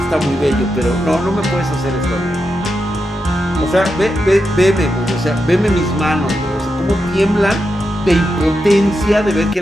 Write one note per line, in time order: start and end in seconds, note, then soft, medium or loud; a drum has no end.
0.00 0.48 F1 medium
0.00 0.50 F2 medium
0.00 0.50 F3 loud
0.00 9.53 G#3 medium
0.00 9.53 C4 medium
0.00 0.78 F4 medium
0.00 9.53 G#4 medium
0.21 snare loud
0.21 ride medium
0.50 0.80 G#1 medium
0.50 0.80 G#2 medium
0.50 0.81 G#3 loud
0.50 kick loud
0.50 ride medium
0.50 low conga medium
0.80 1.39 F1 medium
0.80 1.41 F2 loud
0.80 1.41 F3 loud
0.80 9.53 D#4 medium
0.80 kick loud
0.80 crash loud
1.13 snare soft
1.13 ride medium
1.42 1.99 C2 medium
1.42 2.02 C3 medium
1.42 2.02 C4 loud
1.42 snare loud
1.42 ride medium
1.58 high conga medium
1.73 ride medium
1.73 low conga medium
1.90 snare soft
2.03 2.60 F1 medium
2.03 2.62 F2 medium
2.03 2.63 F3 loud
2.03 kick loud
2.03 ride medium
2.03 high conga medium
2.18 high conga medium
2.34 ride medium
2.63 3.21 G#1 medium
2.63 3.23 G#2 medium
2.63 3.23 G#3 loud
2.63 snare loud
2.63 ride loud
2.94 ride medium
2.94 low conga medium
3.24 3.53 F1 medium
3.24 3.54 F2 medium
3.24 3.54 F3 loud
3.24 kick loud
3.24 ride loud
3.55 4.12 D#2 medium
3.55 4.15 D#3 medium
3.55 4.16 D#4 loud
3.55 kick loud
3.55 ride medium
3.85 snare loud
3.85 ride loud
4.01 high conga medium
4.16 4.72 G#1 medium
4.16 4.76 G#2 medium
4.16 4.76 G#3 loud
4.16 kick loud
4.16 ride medium
4.16 low conga medium
4.45 ride loud
4.45 high conga medium
4.61 high conga medium
4.76 5.64 A#1 medium
4.76 5.66 A#2 medium
4.76 5.66 A#3 medium
4.76 kick loud
4.76 ride medium
5.07 snare loud
5.07 ride medium
5.37 ride medium
5.37 low conga medium
5.67 6.24 F1 medium
5.67 6.27 F2 loud
5.67 6.27 F3 loud
5.67 kick loud
5.67 ride loud
5.99 ride medium
6.27 6.85 C2 medium
6.27 6.87 C3 medium
6.27 6.88 C4 loud
6.27 snare loud
6.27 ride medium
6.44 high conga medium
6.59 ride medium
6.59 low conga medium
6.88 7.46 F1 loud
6.88 7.48 F2 medium
6.88 7.48 F3 loud
6.88 kick loud
6.88 ride medium
6.88 high conga medium
7.04 high conga medium
7.20 ride medium
7.48 8.06 G#1 medium
7.48 8.08 G#2 medium
7.48 8.08 G#3 loud
7.48 snare loud
7.48 ride medium
7.79 ride medium
7.79 low conga medium
8.09 8.39 F1 medium
8.09 8.39 F2 loud
8.09 8.39 F3 loud
8.09 kick loud
8.09 ride loud
8.40 8.97 D#2 medium
8.40 9.00 D#3 medium
8.40 9.00 D#4 loud
8.40 kick loud
8.40 ride medium
8.70 snare loud
8.70 ride loud
8.86 high conga medium
9.00 9.53 G#1 medium
9.00 9.53 G#2 medium
9.00 9.53 G#3 loud
9.00 kick loud
9.00 ride medium
9.00 low conga medium
9.31 ride loud
9.46 high conga medium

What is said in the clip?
está muy bello, pero no, no me puedes hacer esto a mí. O sea, ve, ve, veme, güey. O sea, veme mis manos, güey. O sea, cómo tiemblan de impotencia de ver que